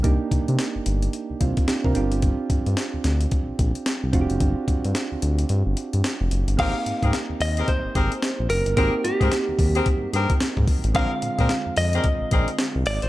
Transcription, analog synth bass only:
X:1
M:4/4
L:1/16
Q:"Swing 16ths" 1/4=110
K:Ablyd
V:1 name="Analog synth bass" clef=bass
C,, z C, C, z G,,, G,,,2 z C,, C,, z2 C, G,,,2- | G,,, z G,, G,, z D,, D,,2 z B,,, B,,, z2 C,, F,,, ^F,,, | G,,, z G,, G,, z D,, D,,2 G,, G,,, z G,, z F,,, ^F,,, G,,, | A,,, z A,, A,, z E,, E,,2 z A,,, A,,, z2 B,,, ^F,,, G,,, |
A,,, z A,, A,, z E,, E,,2 z G,, G,, z2 A,, z =A,,, | B,,, z B,, B,, z F,, F,,2 z B,,, B,,, z2 C,, A,,, =A,,, |]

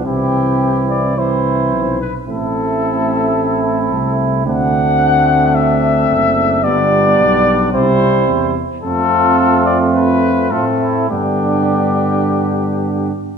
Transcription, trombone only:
X:1
M:4/4
L:1/8
Q:1/4=109
K:C
V:1 name="Trombone" clef=bass
E,4 E,3 z | A,8 | A,8 | G,4 G,3 z |
A,6 A,2 | D,6- D, z |]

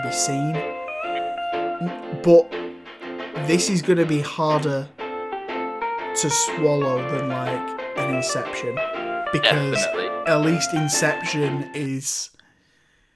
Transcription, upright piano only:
X:1
M:4/4
L:1/8
Q:"Swing" 1/4=121
K:F
V:1 name="Upright piano"
[A,CDFA] z6 [A,CDFc]- | [A,CDFc]2 z3 [A,CDFA] z2 | z6 [A,CDFA] z | z3 [A,CDFA]3 z2 |
[G,B,DFG]4- [G,B,DFG] z3 | [A,CDFA]4- [A,CDFA] z3 |]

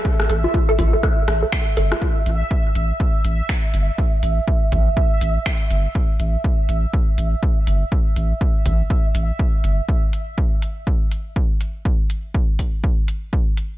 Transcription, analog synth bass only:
X:1
M:4/4
L:1/8
Q:"Swing 16ths" 1/4=122
K:C
V:1 name="Analog synth bass" clef=bass
z A,,, z A,,, z A,,, z G,,, | z A,,, z A,,, z A,,, z G,,, | z A,,, z A,,, z A,,, z G,,, | z A,,, z A,,, z A,,, z G,,, |
z A,,, z A,,, z A,,, z G,,, | z8 | z8 |]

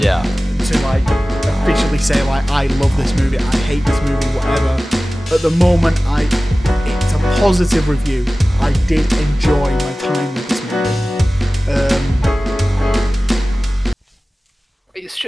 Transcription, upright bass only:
X:1
M:4/4
L:1/8
Q:"Swing 16ths" 1/4=86
K:F#m
V:1 name="Upright bass" clef=bass
F,,,4 F,,,4 | F,,,4- F,,, C,, F,,,2 | F,,,4 F,,,4 | F,,,4 z3 A,,, |
F,,,4 F,,,4 |]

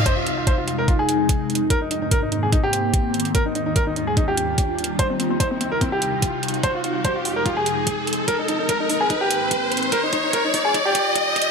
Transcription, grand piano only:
X:1
M:4/4
L:1/16
Q:"Swing 16ths" 1/4=146
K:Fm
V:1 name="Grand piano"
c F F F c F F B F A6 z | B E E E B E E A E G6 z | B E E E B E E A E G6 z | c C C C c C C B C G6 z |
c F F F c F F B F A6 z | B E E E B E E A E G6 z | B E E E B E E A E G6 z |]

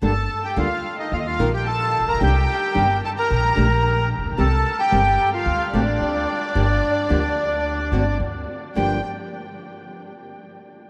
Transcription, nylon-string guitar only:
X:1
M:4/4
L:1/8
Q:1/4=110
K:Gm
V:1 name="Nylon-string guitar"
[D,G,B,DA] z [D,G,B,DA] z2 [E,B,EFB] z2 | [C,E,G,DG] z [C,E,G,DG] z2 [D,A,DG] z2 | [C,E,G,CG] z [C,E,G,CG] z2 [D,A,C^F] z2 | [D,F,B,DG] z [D,F,B,DG] z2 [D,A,C^F] z2 |
[G,,D,F,B,DG] z6 z |]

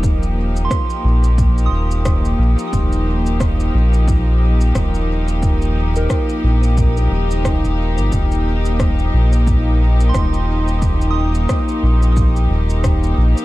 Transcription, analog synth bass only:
X:1
M:4/4
L:1/16
Q:"Swing 16ths" 1/4=89
K:Eb
V:1 name="Analog synth bass" clef=bass
E,,,4 z2 B,,,4 E,,,4 B,,, z | E,,,6 B,,,6 E,,,4- | E,,,4 z2 B,,,4 E,,,3 E,,,2 G,,, | E,,,6 B,,,6 E,,,4- |
E,,,4 z2 B,,,4 E,,,4 B,,, z |]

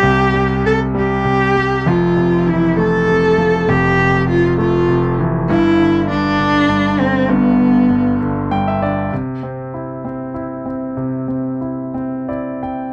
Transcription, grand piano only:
X:1
M:6/8
L:1/16
Q:3/8=66
K:C
V:1 name="Grand piano"
z12 | z12 | z12 | z12 |
z8 g e d2 | z12 | z8 d2 g2 |]
V:2 name="Grand piano" clef=bass
[C,,C,G,]2 G,2 C,2 G,2 C,2 G,2 | [F,,,F,,]2 C,2 E,2 A,2 C,2 F,2 | [F,,,F,,]2 C,4 A,2 C,2 E,2 | [G,,,G,,]2 D,2 G,,2 D,2 G,,2 D,2 |
[G,,,G,,]2 D,2 G,,2 D,2 G,,2 D,2 | C,2 C2 E2 C2 E2 C2 | C,2 C2 E2 C2 E2 C2 |]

